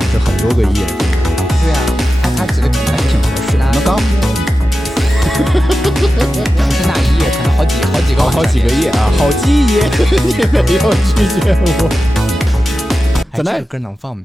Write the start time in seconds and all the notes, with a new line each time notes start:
Already playing: F#2 A3 B3 E4 F#4 G#4
0.00 A3 B3 E4 G#4, kick, snare, closed hi-hat, tambourine, shaker
0.13 B3 E4 G#4, tambourine, shaker
0.25 F#1 A3 B3 E4 G#4, open hi-hat, tambourine
0.38 E2, closed hi-hat, tambourine, shaker
0.50 kick, closed hi-hat, tambourine, shaker
0.63 F#2, tambourine, shaker
0.74 A3 B3 E4 G#4, open hi-hat, tambourine
0.88 closed hi-hat, tambourine, shaker
0.99 A3 B3 E4 F#4 G#4, kick, snare, closed hi-hat, shaker
1.12 B3 E4 G#4, finger snap, tambourine, shaker
1.24 E2 A3 B3 E4 G#4, open hi-hat, tambourine
1.37 F#2 B3 E4 G#4, closed hi-hat, tambourine, shaker
1.49 F#3 G#3 B3 D#4 F#4 G#4, kick, closed hi-hat, crash, tambourine, shaker
1.63 shaker
1.74 F#3 B3 D#4 G#4, open hi-hat, tambourine
1.87 B1 B3 D#4 G#4, closed hi-hat, tambourine, shaker
1.99 F#3 B3 D#4 G#4, kick, snare, closed hi-hat, tambourine, shaker
2.12 B3 D#4 G#4, shaker
2.24 B2, finger snap, open hi-hat, tambourine
2.37 G#2 B3 D#4 G#4, closed hi-hat, tambourine, shaker
2.48 B2, finger snap, kick, closed hi-hat, tambourine, shaker
2.61 B2 B3 D#4 G#4, shaker
2.73 F#3 B3 D#4 G#4 C#5, open hi-hat, tambourine
2.86 D#2 B3 D#4 G#4, closed hi-hat, tambourine, shaker
2.98 B2 F#3 A3 B3 C#4 D#4 E4 G#4 A4, kick, snare, closed hi-hat, tambourine, shaker
3.11 B3 D#4 G#4, tambourine, shaker
3.23 A1 E3 A3 C#4 G#4, open hi-hat, tambourine
3.36 closed hi-hat, tambourine, shaker
3.47 E3 A3 C#4 E4 G#4, kick, closed hi-hat, tambourine, shaker
3.62 shaker
3.72 E3 A3 C#4 G#4, open hi-hat, tambourine
3.85 A1 A3 C#4 G#4, closed hi-hat, tambourine, shaker
3.97 E3 A3 C#4 G#4, kick, snare, closed hi-hat, tambourine, shaker
4.10 A3 C#4 G#4, shaker
4.22 A2 B4, open hi-hat, tambourine
4.35 E2 A3 C#4 G#4 B4, closed hi-hat, tambourine, shaker
4.47 finger snap, kick, closed hi-hat, tambourine, shaker
4.59 A1 A3 C#4 G#4, shaker
4.71 E3 A3 C#4 G#4, open hi-hat, tambourine
4.84 A3 C#4 G#4, closed hi-hat, tambourine, shaker
4.96 E3 A3 C#4 E4 G#4, kick, snare, closed hi-hat, tambourine, shaker
5.09 A3 C#4 G#4, tambourine, shaker
5.21 E1 E3 A3 C#4 G#4, open hi-hat, tambourine
5.34 C#2, closed hi-hat, tambourine, shaker
5.46 E3 B3 C#4 D#4 F#4, kick, closed hi-hat, tambourine, shaker
5.60 shaker
5.70 E3 B3 D#4 F#4, open hi-hat, tambourine
5.83 C#2 D#4 F#4, closed hi-hat, tambourine, shaker
5.96 E3 B3 D#4 F#4, kick, snare, closed hi-hat, tambourine, shaker
6.08 B3 D#4 F#4, shaker
6.20 C#3, finger snap, open hi-hat, tambourine
6.33 B2 B3 D#4 F#4, closed hi-hat, tambourine, shaker
6.46 C#3, finger snap, kick, closed hi-hat, tambourine, shaker
6.58 C#3 B3 D#4 F#4, shaker
6.70 E3 B3 D#4 F#4 C#5, open hi-hat, tambourine
6.83 E2 B3 D#4 F#4, closed hi-hat, tambourine, shaker
6.95 C#3 E3 B3 C#4 D#4 F#4, kick, snare, closed hi-hat, tambourine, shaker
7.08 tambourine, shaker
7.19 C#2 E3 B3 D#4 F#4 C#5, open hi-hat, tambourine
7.33 closed hi-hat, tambourine, shaker
7.44 A3 B3 E4 F#4 G#4, kick, closed hi-hat, tambourine, shaker
7.58 shaker
7.69 A3 B3 E4 G#4, open hi-hat, tambourine
7.82 F#2 B3 E4 G#4, finger snap, closed hi-hat, tambourine, shaker
7.94 A3 B3 E4 G#4, kick, snare, closed hi-hat, tambourine, shaker
8.07 B3 E4 G#4, shaker
8.19 F#1, open hi-hat, tambourine
8.32 E2 B3 E4 G#4, closed hi-hat, tambourine, shaker
8.44 finger snap, kick, closed hi-hat, tambourine, shaker
8.56 B3 E4 G#4, shaker
8.68 A3 B3 E4 G#4, open hi-hat, tambourine
8.81 B3 E4 G#4, closed hi-hat, tambourine, shaker
8.93 A3 B3 E4 G#4, kick, snare, closed hi-hat, tambourine, shaker
9.06 F#1 A3 B3 E4 F#4 G#4, tambourine, shaker
9.17 A3 B3 E4 G#4, open hi-hat, tambourine
9.31 F#2, closed hi-hat, tambourine, shaker
9.43 F#3 G#3 B3 D#4 F#4 G#4, kick, closed hi-hat, tambourine, shaker
9.57 shaker
9.67 F#3 B3 D#4 G#4, open hi-hat, tambourine
9.80 B1 B3 D#4 G#4, closed hi-hat, tambourine, shaker
9.92 F#3 B3 D#4 G#4, kick, snare, closed hi-hat, tambourine, shaker
10.05 B3 D#4 G#4, shaker
10.17 B2, finger snap, open hi-hat, tambourine
10.29 G#2 B3 D#4 G#4, closed hi-hat, tambourine, shaker
10.42 B2, finger snap, kick, closed hi-hat, tambourine, shaker
10.54 B2 B3 D#4 G#4, shaker
10.66 F#3 B3 D#4 G#4 C#5, open hi-hat, tambourine
10.79 D#2 B3 D#4 G#4, closed hi-hat, tambourine, shaker
10.91 B2 F#3 A3 B3 C#4 D#4 E4 G#4 A4, kick, snare, closed hi-hat, tambourine, shaker
11.04 B3 D#4 G#4, tambourine, shaker
11.16 A1 E3 A3 C#4 G#4, open hi-hat, tambourine
11.30 closed hi-hat, tambourine, shaker
11.41 E3 A3 C#4 E4 G#4, kick, closed hi-hat, tambourine, shaker
11.55 shaker
11.65 E3 A3 C#4 G#4, open hi-hat, tambourine
11.78 A1 A3 G#4, closed hi-hat, tambourine, shaker
11.90 E3 A3 C#4 G#4, kick, snare, closed hi-hat, tambourine, shaker
12.03 A3 C#4 G#4, shaker
12.16 A2 B4, open hi-hat, tambourine
12.28 E2 A3 C#4 G#4 B4, closed hi-hat, tambourine, shaker
12.41 finger snap, kick, closed hi-hat, tambourine, shaker
12.53 A1 A3 C#4 G#4, shaker
12.65 E3 A3 C#4 G#4, open hi-hat, tambourine
12.78 A3 C#4 G#4, closed hi-hat, tambourine, shaker
12.90 E3 A3 C#4 E4 G#4, kick, snare, closed hi-hat, tambourine, shaker
13.04 tambourine, shaker
13.14 E1 E3 A3 C#4 G#4, open hi-hat, tambourine